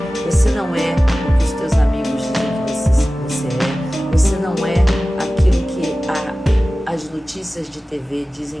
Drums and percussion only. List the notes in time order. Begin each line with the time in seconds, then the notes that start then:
0.15 closed hi-hat, sleigh bells
0.33 kick
0.46 closed hi-hat, sleigh bells
0.77 closed hi-hat, sleigh bells
0.97 kick, closed hi-hat
1.09 snare, clap, closed hi-hat, sleigh bells
1.29 kick
1.40 closed hi-hat, sleigh bells
1.72 kick, closed hi-hat, sleigh bells
2.04 closed hi-hat, sleigh bells
2.23 closed hi-hat
2.35 snare, clap, closed hi-hat, sleigh bells
2.67 closed hi-hat, sleigh bells
2.86 kick
2.98 closed hi-hat, sleigh bells
3.30 closed hi-hat, sleigh bells
3.50 closed hi-hat
3.61 snare, clap, closed hi-hat, sleigh bells
3.93 closed hi-hat, sleigh bells
4.13 kick
4.25 closed hi-hat, sleigh bells
4.57 closed hi-hat, sleigh bells
4.75 kick, closed hi-hat
4.88 snare, clap, closed hi-hat, sleigh bells
5.20 closed hi-hat, sleigh bells
5.38 kick, closed hi-hat
5.51 closed hi-hat, sleigh bells
5.83 closed hi-hat, sleigh bells
6.03 closed hi-hat
6.15 closed hi-hat, sleigh bells
6.46 kick, snare, sleigh bells